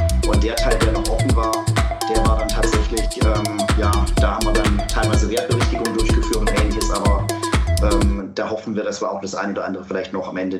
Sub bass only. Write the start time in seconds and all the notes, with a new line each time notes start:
0.09 B1
0.23 E1
0.57 D1
0.81 E1
1.05 E1
2.15 D1
2.25 E1
2.49 D1
2.73 E1
2.97 E1
3.83 E2
3.93 B1
4.07 E1
4.41 D1
4.65 E1
4.89 E1
5.99 D1
6.09 E1
6.33 D1
6.57 E1
6.81 E1
7.67 E2
7.77 B1
7.91 E1